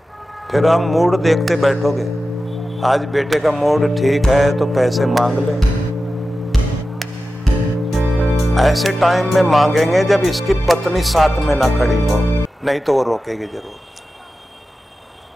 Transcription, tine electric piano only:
0.54 A#2 F3 D4 A4 C5
1.25 A#2 F3 D4 A4
1.29 C5
3.77 A#2 F3 D4 A4 D5
4.23 A#2 F3 D4 A4 C5
4.94 A#2 F3 C#4 A4 C5
5.02 D4
7.46 A#2 F3 D4 A4 C5
7.92 A#2 F3 D4 A4 C5
8.17 A#2 F3 D4 A4 C5
9.31 A#2 F3 D4 A4 C5
11.62 A#2 F3 D4 A4 D5
11.86 A#2 F3 D4 A4 D5

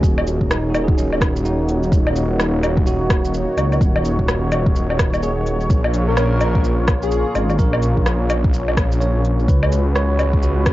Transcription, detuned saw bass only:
0.03 D#1
0.41 D#1
1.92 D#1
3.57 C#2
3.81 D#1
4.19 D#1
5.70 A#1
7.35 G#1
7.59 A#1
7.97 A#1
9.48 C#2

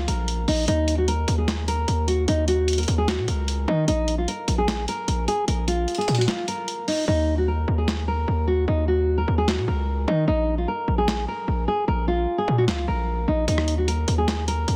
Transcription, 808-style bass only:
0.08 A#1
0.48 A#1
0.68 D#2
1.28 D#2
1.88 D#2
2.28 D#2
2.88 D#2
3.18 A#2
3.28 C#2
3.68 D#3
3.88 A#1
4.48 A#1
5.08 A#1
5.48 A#1
6.08 A#2
7.08 D#2
7.68 D#2
8.28 D#2
8.68 D#2
9.28 D#2
9.58 A#2
9.68 C#2
10.08 D#3
10.28 A#1
10.88 A#1
11.48 A#1
11.88 A#1
12.48 A#2
12.68 C#2
12.88 A#1
13.28 A#1
13.48 D#2
14.08 D#2
14.68 D#2

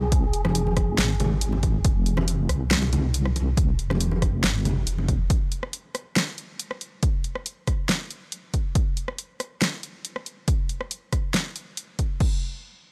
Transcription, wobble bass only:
Already playing: C2
0.34 F1
0.98 G#1
1.85 F1
2.49 C2
3.79 F1
4.44 G1
4.87 F1

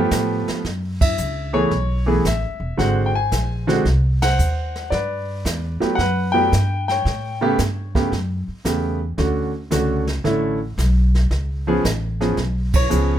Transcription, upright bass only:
0.11 A2
0.48 muted upright bass stroke
0.65 F#2
1.18 C#2
1.71 B1
2.25 A1
2.42 F#1
2.60 E1
2.79 G#1
3.32 A#1
3.85 C2
4.39 D#2
4.91 G2
5.45 E2
5.83 muted upright bass stroke
5.98 F#2
6.52 G2
7.05 A2
7.59 G2
8.12 F#2
8.48 muted upright bass stroke
8.65 E2
9.18 D2
9.71 C#2
10.24 A1
10.78 B1
11.31 C#2
11.84 A1
12.38 B1
12.92 C#2

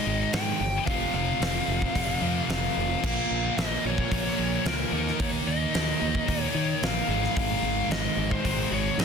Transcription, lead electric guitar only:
Already playing: D#5
0.33 G5
0.87 F5
1.14 F5
2.51 F5
3.05 F5
3.57 D#5
3.86 C#5
4.12 C#5
4.67 A#4
5.20 C#5
5.47 D#5
6.41 C#5
6.84 F5
7.37 F5
7.91 D#5
8.32 C5
8.73 C#5
9.00 D#5

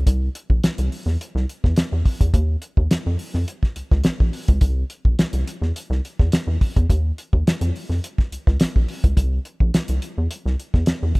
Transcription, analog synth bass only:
0.07 C2
0.50 A#1
0.64 C2
0.79 C2
1.06 E2
1.35 C2
1.64 E2
1.77 E2
1.92 E2
2.21 E2
2.34 D#2
2.77 D#2
2.91 F2
3.06 F2
3.34 F2
3.76 C#2
3.91 C#2
4.05 A#1
4.20 A#1
4.49 C#2
4.61 C2
5.05 A#1
5.19 C2
5.33 C2
5.62 E2
5.90 C2
6.20 E2
6.32 E2
6.47 E2
6.76 E2
6.89 D#2
7.33 D#2
7.46 F2
7.61 F2
7.89 F2
8.32 C#2
8.47 C#2
8.60 A#1
8.76 A#1
9.04 C#2
9.17 C2
9.61 A#1
9.74 C2
9.89 C2
10.18 E2
10.46 C2
10.74 E2
10.87 E2
11.03 E2

